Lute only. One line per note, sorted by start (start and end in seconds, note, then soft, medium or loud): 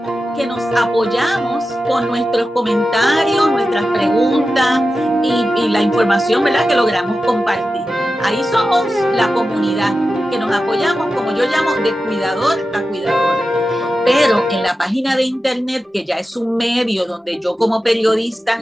0.06 0.32 A#3 medium
0.06 0.33 F4 medium
0.38 0.52 A#3 medium
0.38 0.53 F4 medium
0.56 0.69 A#3 medium
0.56 0.69 F4 medium
0.71 0.98 A#3 loud
0.71 0.99 F4 loud
1.04 1.17 A#3 medium
1.04 1.18 F4 medium
1.20 1.34 A#3 medium
1.20 1.34 F4 medium
1.36 1.63 A#3 loud
1.36 1.63 F4 loud
1.69 1.83 A#3 medium
1.69 1.83 F4 medium
1.85 1.99 A#3 medium
1.85 1.99 F4 medium
2.01 2.54 A#3 loud
2.01 2.55 F4 loud
2.66 2.93 A#3 medium
2.66 2.94 F4 medium
3.00 3.13 A#3 medium
3.00 3.14 F4 medium
3.16 3.29 A#3 medium
3.16 3.30 F4 medium
3.32 3.71 A#3 medium
3.32 3.72 F4 loud
3.81 3.94 A#3 medium
3.81 3.95 F4 medium
3.97 4.23 A#3 medium
3.97 4.24 F4 loud
4.31 4.43 A#3 medium
4.31 4.44 F4 medium
4.46 4.59 A#3 medium
4.46 4.60 F4 medium
4.62 4.88 A#3 loud
4.62 4.89 F4 loud
4.95 5.21 A#3 medium
4.95 5.22 F4 medium
5.28 5.54 A#3 medium
5.28 5.55 F4 loud
5.60 5.73 A#3 medium
5.60 5.74 F4 medium
5.77 5.90 A#3 medium
5.77 5.90 F4 medium
5.92 6.31 A#3 loud
5.92 6.32 F4 loud
6.41 6.54 A#3 medium
6.41 6.55 F4 medium
6.57 6.83 A#3 loud
6.57 6.84 F4 loud
6.90 7.03 A#3 medium
6.90 7.04 F4 medium
7.06 7.19 A#3 medium
7.06 7.20 F4 medium
7.23 7.49 A#3 loud
7.23 7.49 F4 loud
7.55 7.81 A#3 loud
7.55 7.82 F4 loud
7.87 8.13 F3 loud
7.87 8.14 C4 medium
8.20 8.33 F3 medium
8.20 8.34 C4 medium
8.36 8.49 F3 medium
8.36 8.50 C4 medium
8.53 8.91 F3 medium
8.53 8.92 C4 loud
9.02 9.14 F3 medium
9.02 9.15 C4 medium
9.17 9.43 F3 loud
9.17 9.44 C4 loud
9.49 9.63 F3 medium
9.49 9.63 C4 medium
9.67 9.79 F3 medium
9.67 9.80 C4 medium
9.82 10.08 F3 loud
9.82 10.09 C4 loud
10.14 10.40 F3 medium
10.14 10.41 C4 medium
10.47 10.73 G3 medium
10.47 10.74 D4 loud
10.79 10.92 G3 medium
10.79 10.93 D4 medium
10.95 11.08 G3 medium
10.95 11.09 D4 medium
11.11 11.51 G3 loud
11.11 11.51 D4 loud
11.60 11.73 G3 medium
11.60 11.74 D4 medium
11.75 12.02 G3 loud
11.75 12.03 D4 loud
12.08 12.22 G3 medium
12.08 12.22 D4 medium
12.24 12.38 G3 medium
12.24 12.39 D4 medium
12.41 12.67 G3 loud
12.41 12.68 D4 loud
12.73 13.00 G3 medium
12.73 13.00 D4 loud
13.05 13.32 A#3 medium
13.05 13.33 F4 loud
13.37 13.51 A#3 medium
13.37 13.52 F4 medium
13.54 13.68 A#3 medium
13.54 13.68 F4 medium
13.69 14.10 A#3 medium
13.69 14.10 F4 loud
14.19 14.33 A#3 medium
14.19 14.34 F4 medium
14.35 14.62 A#3 loud
14.35 14.63 F4 loud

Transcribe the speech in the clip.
que nos apoyamos con nuestros comentarios, nuestras preguntas y la información, ¿verdad? Que logramos compartir. Ahí somos la comunidad que nos apoyamos, como yo llamo, de cuidador a cuidador. Pero en la página de internet, que ya es un medio donde yo como periodista